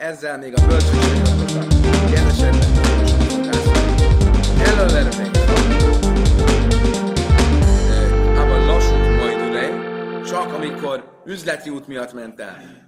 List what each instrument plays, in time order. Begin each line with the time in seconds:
0.57 detuned saw bass D#2, tonewheel organ D#3 G3 D4 F4, reed electric piano D#3, brass ensemble D4 D#4 F4 G4, kick, closed hi-hat, tambourine
0.70 snare, tambourine
0.80 closed hi-hat, ride, tambourine
0.93 brass ensemble D4 D#4 F4 G4, snare, tambourine, high conga
1.03 snare, clap, closed hi-hat, tambourine
1.16 reed electric piano G3, closed hi-hat, tambourine
1.26 closed hi-hat, ride, tambourine, low conga
1.39 tambourine
1.48 reed electric piano D#3, closed hi-hat, tambourine
1.62 tambourine
1.71 detuned saw bass D#2, reed electric piano D4, kick, closed hi-hat, ride, tambourine, high conga
1.84 brass ensemble D4 D#4 F4 G4, snare, tambourine
1.94 reed electric piano G3, snare, clap, closed hi-hat, tambourine
2.07 reed electric piano A#3, snare, tambourine
2.16 brass ensemble D4 D#4 F4 G4, kick, closed hi-hat, ride, tambourine
2.30 closed hi-hat, tambourine
2.39 detuned saw bass C2, tonewheel organ A#3 C4 G4, reed electric piano C4, brass ensemble C4 D#4 G4 A#4, closed hi-hat, tambourine
2.52 snare, tambourine
2.62 kick, closed hi-hat, ride, tambourine
2.74 brass ensemble C4 D#4 G4 A#4, closed hi-hat, tambourine, high conga
2.85 snare, clap, closed hi-hat, tambourine
2.97 reed electric piano D#4, tambourine
3.07 closed hi-hat, ride, tambourine, low conga
3.20 snare, tambourine
3.30 reed electric piano C4, closed hi-hat, tambourine
3.44 tambourine
3.52 reed electric piano A#4, snare, closed hi-hat, ride, tambourine, high conga
3.66 detuned saw bass G1, brass ensemble C4 D#4 G4 A#4, kick, tambourine
3.75 reed electric piano D#4, snare, clap, closed hi-hat, tambourine
3.89 reed electric piano G4, snare, tambourine
3.98 brass ensemble C4 D#4 G4 A#4, kick, closed hi-hat, ride, tambourine
4.11 kick, tambourine
4.21 detuned saw bass G1, tonewheel organ F3 G3 A#3 G4, reed electric piano G3, brass ensemble A#3 F4 G4 A4, kick, closed hi-hat, tambourine
4.34 snare, tambourine
4.43 closed hi-hat, ride, tambourine
4.56 brass ensemble A#3 F4 G4 A4, snare, tambourine, high conga
4.66 snare, clap, closed hi-hat, tambourine
4.79 reed electric piano A#3, closed hi-hat, tambourine
4.89 closed hi-hat, ride, tambourine, low conga
5.02 tambourine
5.12 reed electric piano G3, closed hi-hat, tambourine
5.25 tambourine
5.34 detuned saw bass G1, reed electric piano F4, synth pluck C5, kick, closed hi-hat, ride, tambourine, high conga
5.48 brass ensemble A#3 F4 G4 A4, snare, tambourine
5.57 reed electric piano A#3, snare, clap, closed hi-hat, tambourine
5.70 reed electric piano D4, synth pluck A#4, snare, tambourine
5.80 brass ensemble A#3 F4 G4 A4, kick, closed hi-hat, ride, tambourine
5.93 closed hi-hat, tambourine
6.02 detuned saw bass G1, reed electric piano G3, brass ensemble A#3 F4 G4 A4, closed hi-hat, tambourine
6.16 snare, tambourine
6.25 kick, closed hi-hat, ride, tambourine
6.39 brass ensemble A#3 F4 G4 A4, closed hi-hat, tambourine, high conga
6.48 snare, clap, closed hi-hat, tambourine
6.61 reed electric piano A#3, tambourine
6.71 synth pluck A#4, closed hi-hat, ride, tambourine, low conga
6.84 snare, tambourine
6.94 reed electric piano G3, closed hi-hat, tambourine
7.07 tambourine
7.16 reed electric piano F4, snare, closed hi-hat, ride, tambourine, high conga
7.29 detuned saw bass D2, brass ensemble A#3 F4 G4 A4, kick, tambourine
7.39 reed electric piano A#3, snare, clap, closed hi-hat, tambourine
7.52 reed electric piano D4, snare, tambourine
7.61 detuned saw bass G1, tonewheel organ F3 A#3 G4 A4, reed electric piano G3, brass ensemble A#3 F4 G4 A4, kick, crash